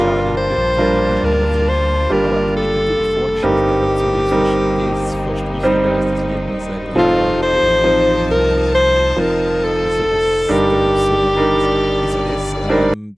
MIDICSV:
0, 0, Header, 1, 5, 480
1, 0, Start_track
1, 0, Key_signature, -2, "minor"
1, 0, Tempo, 882353
1, 1869, Time_signature, 4, 2, 24, 8
1, 7038, End_track
2, 0, Start_track
2, 0, Title_t, "Alto saxophone"
2, 0, Program_c, 0, 65
2, 0, Note_on_c, 0, 65, 70
2, 178, Note_off_c, 0, 65, 0
2, 201, Note_on_c, 0, 72, 85
2, 674, Note_on_c, 0, 70, 71
2, 682, Note_off_c, 0, 72, 0
2, 916, Note_on_c, 0, 72, 84
2, 924, Note_off_c, 0, 70, 0
2, 1153, Note_on_c, 0, 70, 68
2, 1161, Note_off_c, 0, 72, 0
2, 1391, Note_off_c, 0, 70, 0
2, 1395, Note_on_c, 0, 69, 80
2, 1871, Note_on_c, 0, 67, 72
2, 1879, Note_off_c, 0, 69, 0
2, 3310, Note_off_c, 0, 67, 0
2, 3798, Note_on_c, 0, 65, 80
2, 4017, Note_off_c, 0, 65, 0
2, 4039, Note_on_c, 0, 72, 94
2, 4492, Note_off_c, 0, 72, 0
2, 4519, Note_on_c, 0, 70, 74
2, 4737, Note_off_c, 0, 70, 0
2, 4758, Note_on_c, 0, 72, 84
2, 5002, Note_on_c, 0, 70, 72
2, 5010, Note_off_c, 0, 72, 0
2, 5243, Note_on_c, 0, 69, 87
2, 5251, Note_off_c, 0, 70, 0
2, 5721, Note_on_c, 0, 67, 78
2, 5729, Note_off_c, 0, 69, 0
2, 7038, Note_off_c, 0, 67, 0
2, 7038, End_track
3, 0, Start_track
3, 0, Title_t, "Grand piano"
3, 0, Program_c, 1, 0
3, 0, Note_on_c, 1, 43, 48
3, 0, Note_on_c, 1, 55, 54
3, 0, Note_on_c, 1, 62, 49
3, 0, Note_on_c, 1, 65, 46
3, 0, Note_on_c, 1, 70, 55
3, 65, Control_c, 1, 64, 127
3, 401, Note_off_c, 1, 55, 0
3, 402, Note_off_c, 1, 62, 0
3, 404, Note_off_c, 1, 65, 0
3, 405, Note_off_c, 1, 70, 0
3, 424, Note_on_c, 1, 55, 50
3, 426, Note_on_c, 1, 62, 49
3, 429, Note_on_c, 1, 65, 49
3, 432, Note_on_c, 1, 70, 63
3, 646, Note_off_c, 1, 43, 0
3, 1110, Note_off_c, 1, 55, 0
3, 1111, Note_off_c, 1, 62, 0
3, 1113, Note_off_c, 1, 65, 0
3, 1114, Note_off_c, 1, 70, 0
3, 1139, Note_on_c, 1, 55, 50
3, 1142, Note_on_c, 1, 62, 45
3, 1143, Note_on_c, 1, 65, 45
3, 1145, Note_on_c, 1, 67, 56
3, 1828, Note_off_c, 1, 55, 0
3, 1830, Note_off_c, 1, 62, 0
3, 1830, Note_off_c, 1, 65, 0
3, 1831, Note_off_c, 1, 67, 0
3, 1863, Note_on_c, 1, 55, 58
3, 1865, Note_on_c, 1, 60, 51
3, 1867, Note_on_c, 1, 43, 52
3, 1868, Note_on_c, 1, 63, 51
3, 1870, Note_on_c, 1, 70, 61
3, 1877, Control_c, 1, 64, 0
3, 1986, Control_c, 1, 64, 127
3, 2322, Note_off_c, 1, 55, 0
3, 2323, Note_off_c, 1, 60, 0
3, 2325, Note_off_c, 1, 63, 0
3, 2325, Note_off_c, 1, 70, 0
3, 2345, Note_on_c, 1, 55, 57
3, 2348, Note_on_c, 1, 60, 52
3, 2348, Note_on_c, 1, 63, 51
3, 2351, Note_on_c, 1, 70, 64
3, 2566, Note_off_c, 1, 43, 0
3, 3031, Note_off_c, 1, 55, 0
3, 3032, Note_off_c, 1, 60, 0
3, 3033, Note_off_c, 1, 63, 0
3, 3034, Note_off_c, 1, 70, 0
3, 3064, Note_on_c, 1, 55, 66
3, 3067, Note_on_c, 1, 60, 58
3, 3070, Note_on_c, 1, 63, 58
3, 3070, Note_on_c, 1, 72, 69
3, 3750, Note_off_c, 1, 55, 0
3, 3752, Note_off_c, 1, 60, 0
3, 3753, Note_off_c, 1, 63, 0
3, 3754, Note_off_c, 1, 72, 0
3, 3784, Note_on_c, 1, 53, 60
3, 3786, Note_on_c, 1, 60, 55
3, 3790, Note_on_c, 1, 63, 53
3, 3792, Note_on_c, 1, 69, 66
3, 3796, Control_c, 1, 64, 0
3, 3894, Control_c, 1, 64, 127
3, 4242, Note_off_c, 1, 53, 0
3, 4244, Note_off_c, 1, 60, 0
3, 4245, Note_off_c, 1, 63, 0
3, 4247, Note_off_c, 1, 69, 0
3, 4264, Note_on_c, 1, 53, 59
3, 4267, Note_on_c, 1, 60, 51
3, 4268, Note_on_c, 1, 63, 57
3, 4271, Note_on_c, 1, 72, 63
3, 4950, Note_off_c, 1, 53, 0
3, 4952, Note_off_c, 1, 60, 0
3, 4953, Note_off_c, 1, 63, 0
3, 4954, Note_off_c, 1, 72, 0
3, 4986, Note_on_c, 1, 53, 52
3, 4989, Note_on_c, 1, 60, 45
3, 4991, Note_on_c, 1, 63, 47
3, 4995, Note_on_c, 1, 72, 60
3, 5671, Note_off_c, 1, 53, 0
3, 5673, Note_off_c, 1, 60, 0
3, 5674, Note_off_c, 1, 63, 0
3, 5676, Note_off_c, 1, 72, 0
3, 5703, Note_on_c, 1, 55, 58
3, 5707, Note_on_c, 1, 62, 55
3, 5708, Note_on_c, 1, 63, 50
3, 5710, Note_on_c, 1, 43, 52
3, 5711, Note_on_c, 1, 70, 65
3, 5716, Control_c, 1, 64, 0
3, 5809, Control_c, 1, 64, 127
3, 6162, Note_off_c, 1, 55, 0
3, 6164, Note_off_c, 1, 62, 0
3, 6164, Note_off_c, 1, 63, 0
3, 6166, Note_off_c, 1, 70, 0
3, 6181, Note_on_c, 1, 55, 55
3, 6185, Note_on_c, 1, 62, 55
3, 6187, Note_on_c, 1, 63, 52
3, 6188, Note_on_c, 1, 70, 61
3, 6407, Note_off_c, 1, 43, 0
3, 6869, Note_off_c, 1, 55, 0
3, 6871, Note_off_c, 1, 62, 0
3, 6872, Note_off_c, 1, 63, 0
3, 6873, Note_off_c, 1, 70, 0
3, 6904, Note_on_c, 1, 55, 58
3, 6907, Note_on_c, 1, 62, 61
3, 6908, Note_on_c, 1, 72, 55
3, 6909, Note_on_c, 1, 63, 54
3, 6911, Note_on_c, 1, 70, 69
3, 7020, Note_off_c, 1, 72, 0
3, 7038, Note_off_c, 1, 55, 0
3, 7038, Note_off_c, 1, 62, 0
3, 7038, Note_off_c, 1, 63, 0
3, 7038, Note_off_c, 1, 70, 0
3, 7038, End_track
4, 0, Start_track
4, 0, Title_t, "String section"
4, 0, Program_c, 2, 48
4, 0, Note_on_c, 2, 55, 57
4, 0, Note_on_c, 2, 58, 64
4, 0, Note_on_c, 2, 62, 49
4, 0, Note_on_c, 2, 65, 55
4, 0, Note_on_c, 2, 81, 54
4, 1850, Note_off_c, 2, 55, 0
4, 1850, Note_off_c, 2, 58, 0
4, 1850, Note_off_c, 2, 65, 0
4, 1850, Note_off_c, 2, 81, 0
4, 1852, Note_off_c, 2, 62, 0
4, 1868, Note_on_c, 2, 63, 67
4, 1869, Note_on_c, 2, 58, 58
4, 1869, Note_on_c, 2, 60, 51
4, 3770, Note_off_c, 2, 58, 0
4, 3793, Note_on_c, 2, 53, 61
4, 3793, Note_on_c, 2, 67, 59
4, 3793, Note_on_c, 2, 81, 70
4, 4741, Note_off_c, 2, 67, 0
4, 4749, Note_on_c, 2, 65, 54
4, 5686, Note_off_c, 2, 63, 0
4, 5687, Note_off_c, 2, 60, 0
4, 5692, Note_off_c, 2, 53, 0
4, 5692, Note_off_c, 2, 81, 0
4, 5699, Note_off_c, 2, 65, 0
4, 5708, Note_on_c, 2, 51, 60
4, 5709, Note_on_c, 2, 55, 54
4, 5709, Note_on_c, 2, 74, 69
4, 7038, Note_off_c, 2, 51, 0
4, 7038, Note_off_c, 2, 55, 0
4, 7038, Note_off_c, 2, 74, 0
4, 7038, End_track
5, 0, Start_track
5, 0, Title_t, "Sub bass"
5, 0, Program_c, 3, 38
5, 0, Note_on_c, 3, 31, 77
5, 287, Note_off_c, 3, 31, 0
5, 309, Note_on_c, 3, 34, 74
5, 647, Note_off_c, 3, 34, 0
5, 669, Note_on_c, 3, 38, 82
5, 1127, Note_off_c, 3, 38, 0
5, 1147, Note_on_c, 3, 31, 79
5, 1606, Note_off_c, 3, 31, 0
5, 1628, Note_on_c, 3, 29, 68
5, 1851, Note_off_c, 3, 29, 0
5, 1867, Note_on_c, 3, 31, 82
5, 3526, Note_off_c, 3, 31, 0
5, 3547, Note_on_c, 3, 27, 70
5, 3771, Note_off_c, 3, 27, 0
5, 3785, Note_on_c, 3, 29, 92
5, 4125, Note_off_c, 3, 29, 0
5, 4147, Note_on_c, 3, 33, 68
5, 4508, Note_on_c, 3, 36, 87
5, 4516, Note_off_c, 3, 33, 0
5, 4967, Note_off_c, 3, 36, 0
5, 4988, Note_on_c, 3, 29, 88
5, 5447, Note_off_c, 3, 29, 0
5, 5467, Note_on_c, 3, 29, 76
5, 5691, Note_off_c, 3, 29, 0
5, 5710, Note_on_c, 3, 31, 85
5, 7038, Note_off_c, 3, 31, 0
5, 7038, End_track
0, 0, End_of_file